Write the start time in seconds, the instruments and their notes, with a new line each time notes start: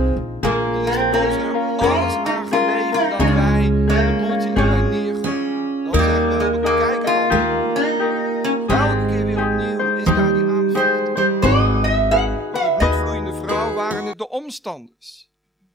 Already playing: upright bass C2, resonator guitar played with a steel bar G#3, steel-string acoustic guitar C4, ukulele D#4 F4 G#4 C5
0.16 upright bass A#1
0.43 upright bass A#1, steel-string acoustic guitar A#3, resonator guitar played with a steel bar A#3, ukulele F4 G#4 A#4
0.87 resonator guitar played with a steel bar C4
1.12 resonator guitar played with a steel bar C4, ukulele C#4 F4 G#4 A#4
1.25 resonator guitar played with a steel bar C#4
1.54 ukulele C#4 F4 A#4
1.81 upright bass F2, ukulele C#4 F4 G#4 A#4, resonator guitar played with a steel bar F4
2.16 steel-string acoustic guitar G#3
2.26 resonator guitar played with a steel bar D#4
2.51 ukulele C#4 F4 G#4 A#4, resonator guitar played with a steel bar F4
2.92 ukulele C#4 F4 A#4, resonator guitar played with a steel bar D#4
3.19 upright bass C#2, steel-string acoustic guitar G#3, ukulele C#4 F4 G#4 C#5, resonator guitar played with a steel bar C#4
3.88 resonator guitar played with a steel bar A#3, ukulele C#4 F4 G#4 C#5
4.29 ukulele C#4 F4 C#5
4.56 upright bass G#1, resonator guitar played with a steel bar G#3, ukulele C#4 F4 G#4 C#5
5.24 steel-string acoustic guitar C#4, ukulele C#4 F4 G#4 C#5
5.29 resonator guitar played with a steel bar G3
5.93 upright bass D#2, steel-string acoustic guitar A#3, ukulele D#4 A#4 D#5
5.99 resonator guitar played with a steel bar G3
6.40 resonator guitar played with a steel bar G#3
6.63 resonator guitar played with a steel bar A#3, ukulele D#4 G#4 A#4 D#5
7.04 ukulele D#4 G#4 D#5, resonator guitar played with a steel bar F4
7.30 upright bass D#2, steel-string acoustic guitar A#3, ukulele D#4 F4 G4 A#4
7.76 resonator guitar played with a steel bar D#4
7.99 ukulele D#4 F4 G4 A#4
8.44 resonator guitar played with a steel bar C#4
8.68 upright bass G#1, steel-string acoustic guitar G#3, resonator guitar played with a steel bar C4, ukulele D#4 G4 G#4 C5
9.36 ukulele D#4 G4 G#4 C5
9.79 ukulele D#4 G4 C5
10.06 upright bass D#2, steel-string acoustic guitar G3, ukulele D#4 G4 C5
10.74 steel-string acoustic guitar G#3, ukulele D#4 G4 G#4 C5, resonator guitar played with a steel bar C5
11.15 steel-string acoustic guitar G3, ukulele D#4 G4 C5, resonator guitar played with a steel bar C5
11.42 upright bass G#1, steel-string acoustic guitar D#4, ukulele F#4 G#4 B4, resonator guitar played with a steel bar D#5
11.84 resonator guitar played with a steel bar E5
12.11 ukulele D#4 F#4 G#4 B4, resonator guitar played with a steel bar F#5
12.54 ukulele F#4 B4, resonator guitar played with a steel bar E5
12.80 upright bass D#2, ukulele D#4 F#4 G#4 B4, resonator guitar played with a steel bar D#5
13.49 ukulele D#4 F#4 G#4 B4, steel-string acoustic guitar G#4
13.91 steel-string acoustic guitar F#4